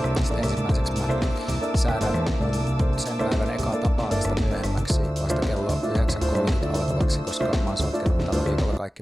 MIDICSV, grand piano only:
0, 0, Header, 1, 2, 480
1, 0, Start_track
1, 0, Tempo, 526316
1, 631, Time_signature, 4, 2, 24, 8
1, 8006, End_track
2, 0, Start_track
2, 0, Title_t, "Grand piano"
2, 0, Program_c, 0, 0
2, 0, Note_on_c, 0, 58, 87
2, 0, Note_on_c, 0, 62, 80
2, 0, Note_on_c, 0, 64, 81
2, 0, Note_on_c, 0, 69, 80
2, 0, Note_on_c, 0, 72, 99
2, 244, Note_off_c, 0, 58, 0
2, 245, Note_off_c, 0, 62, 0
2, 247, Note_off_c, 0, 64, 0
2, 247, Note_off_c, 0, 69, 0
2, 249, Note_off_c, 0, 72, 0
2, 268, Note_on_c, 0, 58, 74
2, 269, Note_on_c, 0, 62, 65
2, 273, Note_on_c, 0, 64, 68
2, 275, Note_on_c, 0, 69, 67
2, 278, Note_on_c, 0, 74, 81
2, 600, Note_off_c, 0, 58, 0
2, 600, Note_off_c, 0, 62, 0
2, 602, Note_off_c, 0, 64, 0
2, 603, Note_off_c, 0, 69, 0
2, 605, Note_off_c, 0, 74, 0
2, 625, Note_on_c, 0, 58, 75
2, 627, Note_on_c, 0, 62, 68
2, 630, Note_on_c, 0, 64, 69
2, 633, Note_on_c, 0, 69, 68
2, 634, Note_on_c, 0, 72, 81
2, 963, Note_off_c, 0, 58, 0
2, 964, Note_off_c, 0, 62, 0
2, 965, Note_off_c, 0, 64, 0
2, 967, Note_off_c, 0, 69, 0
2, 967, Note_off_c, 0, 72, 0
2, 991, Note_on_c, 0, 58, 95
2, 993, Note_on_c, 0, 62, 86
2, 997, Note_on_c, 0, 64, 86
2, 998, Note_on_c, 0, 69, 87
2, 1000, Note_on_c, 0, 72, 105
2, 1444, Note_off_c, 0, 58, 0
2, 1445, Note_off_c, 0, 62, 0
2, 1446, Note_off_c, 0, 64, 0
2, 1447, Note_off_c, 0, 69, 0
2, 1448, Note_off_c, 0, 72, 0
2, 1471, Note_on_c, 0, 58, 74
2, 1473, Note_on_c, 0, 62, 71
2, 1475, Note_on_c, 0, 64, 69
2, 1476, Note_on_c, 0, 69, 71
2, 1480, Note_on_c, 0, 74, 86
2, 1801, Note_off_c, 0, 58, 0
2, 1802, Note_off_c, 0, 62, 0
2, 1803, Note_off_c, 0, 64, 0
2, 1803, Note_off_c, 0, 69, 0
2, 1805, Note_off_c, 0, 74, 0
2, 1826, Note_on_c, 0, 58, 87
2, 1830, Note_on_c, 0, 62, 80
2, 1830, Note_on_c, 0, 64, 81
2, 1833, Note_on_c, 0, 69, 79
2, 1837, Note_on_c, 0, 72, 96
2, 2163, Note_off_c, 0, 58, 0
2, 2165, Note_off_c, 0, 62, 0
2, 2165, Note_off_c, 0, 64, 0
2, 2167, Note_off_c, 0, 69, 0
2, 2169, Note_off_c, 0, 72, 0
2, 2189, Note_on_c, 0, 58, 74
2, 2193, Note_on_c, 0, 62, 66
2, 2194, Note_on_c, 0, 64, 69
2, 2199, Note_on_c, 0, 69, 67
2, 2199, Note_on_c, 0, 74, 81
2, 2520, Note_off_c, 0, 58, 0
2, 2522, Note_off_c, 0, 62, 0
2, 2523, Note_off_c, 0, 64, 0
2, 2525, Note_off_c, 0, 69, 0
2, 2525, Note_off_c, 0, 74, 0
2, 2546, Note_on_c, 0, 58, 72
2, 2548, Note_on_c, 0, 62, 67
2, 2550, Note_on_c, 0, 64, 67
2, 2551, Note_on_c, 0, 69, 69
2, 2553, Note_on_c, 0, 72, 85
2, 2883, Note_off_c, 0, 58, 0
2, 2884, Note_off_c, 0, 62, 0
2, 2885, Note_off_c, 0, 64, 0
2, 2886, Note_off_c, 0, 69, 0
2, 2887, Note_off_c, 0, 72, 0
2, 2911, Note_on_c, 0, 58, 92
2, 2916, Note_on_c, 0, 62, 86
2, 2917, Note_on_c, 0, 64, 86
2, 2920, Note_on_c, 0, 69, 85
2, 2921, Note_on_c, 0, 72, 105
2, 3363, Note_off_c, 0, 58, 0
2, 3366, Note_off_c, 0, 62, 0
2, 3367, Note_off_c, 0, 64, 0
2, 3368, Note_off_c, 0, 69, 0
2, 3369, Note_off_c, 0, 72, 0
2, 3389, Note_on_c, 0, 58, 76
2, 3390, Note_on_c, 0, 62, 71
2, 3394, Note_on_c, 0, 64, 69
2, 3395, Note_on_c, 0, 69, 69
2, 3399, Note_on_c, 0, 74, 85
2, 3720, Note_off_c, 0, 58, 0
2, 3721, Note_off_c, 0, 62, 0
2, 3723, Note_off_c, 0, 64, 0
2, 3723, Note_off_c, 0, 69, 0
2, 3725, Note_off_c, 0, 74, 0
2, 3742, Note_on_c, 0, 58, 91
2, 3745, Note_on_c, 0, 62, 85
2, 3745, Note_on_c, 0, 64, 86
2, 3748, Note_on_c, 0, 69, 83
2, 3752, Note_on_c, 0, 74, 101
2, 3929, Note_off_c, 0, 58, 0
2, 3930, Note_off_c, 0, 64, 0
2, 3931, Note_off_c, 0, 62, 0
2, 3932, Note_off_c, 0, 69, 0
2, 3934, Note_off_c, 0, 74, 0
2, 4112, Note_on_c, 0, 58, 71
2, 4113, Note_on_c, 0, 62, 65
2, 4114, Note_on_c, 0, 64, 64
2, 4116, Note_on_c, 0, 69, 64
2, 4119, Note_on_c, 0, 72, 77
2, 4222, Note_off_c, 0, 58, 0
2, 4222, Note_off_c, 0, 62, 0
2, 4223, Note_off_c, 0, 64, 0
2, 4224, Note_off_c, 0, 69, 0
2, 4226, Note_off_c, 0, 72, 0
2, 4462, Note_on_c, 0, 57, 75
2, 4464, Note_on_c, 0, 62, 69
2, 4467, Note_on_c, 0, 64, 68
2, 4470, Note_on_c, 0, 65, 69
2, 4471, Note_on_c, 0, 72, 81
2, 4801, Note_off_c, 0, 57, 0
2, 4802, Note_off_c, 0, 62, 0
2, 4804, Note_off_c, 0, 64, 0
2, 4805, Note_off_c, 0, 65, 0
2, 4806, Note_off_c, 0, 72, 0
2, 4825, Note_on_c, 0, 57, 94
2, 4828, Note_on_c, 0, 62, 84
2, 4832, Note_on_c, 0, 64, 86
2, 4834, Note_on_c, 0, 65, 88
2, 4836, Note_on_c, 0, 72, 103
2, 5280, Note_off_c, 0, 57, 0
2, 5282, Note_off_c, 0, 62, 0
2, 5284, Note_off_c, 0, 64, 0
2, 5285, Note_off_c, 0, 65, 0
2, 5286, Note_off_c, 0, 72, 0
2, 5311, Note_on_c, 0, 57, 74
2, 5311, Note_on_c, 0, 62, 70
2, 5314, Note_on_c, 0, 64, 70
2, 5317, Note_on_c, 0, 65, 70
2, 5317, Note_on_c, 0, 74, 85
2, 5641, Note_off_c, 0, 57, 0
2, 5641, Note_off_c, 0, 62, 0
2, 5643, Note_off_c, 0, 64, 0
2, 5644, Note_off_c, 0, 65, 0
2, 5644, Note_off_c, 0, 74, 0
2, 5661, Note_on_c, 0, 57, 89
2, 5664, Note_on_c, 0, 62, 82
2, 5667, Note_on_c, 0, 64, 79
2, 5667, Note_on_c, 0, 65, 78
2, 5671, Note_on_c, 0, 72, 95
2, 6001, Note_off_c, 0, 57, 0
2, 6003, Note_off_c, 0, 62, 0
2, 6004, Note_off_c, 0, 64, 0
2, 6004, Note_off_c, 0, 65, 0
2, 6006, Note_off_c, 0, 72, 0
2, 6028, Note_on_c, 0, 57, 73
2, 6030, Note_on_c, 0, 62, 67
2, 6033, Note_on_c, 0, 64, 68
2, 6035, Note_on_c, 0, 65, 66
2, 6038, Note_on_c, 0, 74, 79
2, 6360, Note_off_c, 0, 57, 0
2, 6361, Note_off_c, 0, 62, 0
2, 6362, Note_off_c, 0, 64, 0
2, 6363, Note_off_c, 0, 65, 0
2, 6365, Note_off_c, 0, 74, 0
2, 6385, Note_on_c, 0, 57, 75
2, 6386, Note_on_c, 0, 62, 70
2, 6390, Note_on_c, 0, 64, 69
2, 6391, Note_on_c, 0, 65, 68
2, 6395, Note_on_c, 0, 72, 82
2, 6723, Note_off_c, 0, 57, 0
2, 6723, Note_off_c, 0, 62, 0
2, 6725, Note_off_c, 0, 64, 0
2, 6726, Note_off_c, 0, 65, 0
2, 6728, Note_off_c, 0, 72, 0
2, 6748, Note_on_c, 0, 57, 95
2, 6751, Note_on_c, 0, 62, 85
2, 6752, Note_on_c, 0, 64, 89
2, 6754, Note_on_c, 0, 65, 88
2, 6756, Note_on_c, 0, 72, 107
2, 7202, Note_off_c, 0, 57, 0
2, 7204, Note_off_c, 0, 62, 0
2, 7204, Note_off_c, 0, 64, 0
2, 7205, Note_off_c, 0, 65, 0
2, 7206, Note_off_c, 0, 72, 0
2, 7229, Note_on_c, 0, 57, 78
2, 7231, Note_on_c, 0, 62, 69
2, 7234, Note_on_c, 0, 64, 72
2, 7236, Note_on_c, 0, 65, 70
2, 7237, Note_on_c, 0, 74, 84
2, 7560, Note_off_c, 0, 57, 0
2, 7561, Note_off_c, 0, 62, 0
2, 7563, Note_off_c, 0, 64, 0
2, 7564, Note_off_c, 0, 65, 0
2, 7564, Note_off_c, 0, 74, 0
2, 7583, Note_on_c, 0, 57, 88
2, 7586, Note_on_c, 0, 62, 83
2, 7590, Note_on_c, 0, 64, 78
2, 7590, Note_on_c, 0, 65, 84
2, 7593, Note_on_c, 0, 72, 97
2, 7922, Note_off_c, 0, 57, 0
2, 7923, Note_off_c, 0, 62, 0
2, 7925, Note_off_c, 0, 64, 0
2, 7925, Note_off_c, 0, 65, 0
2, 7927, Note_off_c, 0, 72, 0
2, 7944, Note_on_c, 0, 57, 74
2, 7949, Note_on_c, 0, 62, 67
2, 7951, Note_on_c, 0, 64, 68
2, 7952, Note_on_c, 0, 65, 68
2, 7956, Note_on_c, 0, 74, 81
2, 8006, Note_off_c, 0, 57, 0
2, 8006, Note_off_c, 0, 62, 0
2, 8006, Note_off_c, 0, 64, 0
2, 8006, Note_off_c, 0, 65, 0
2, 8006, Note_off_c, 0, 74, 0
2, 8006, End_track
0, 0, End_of_file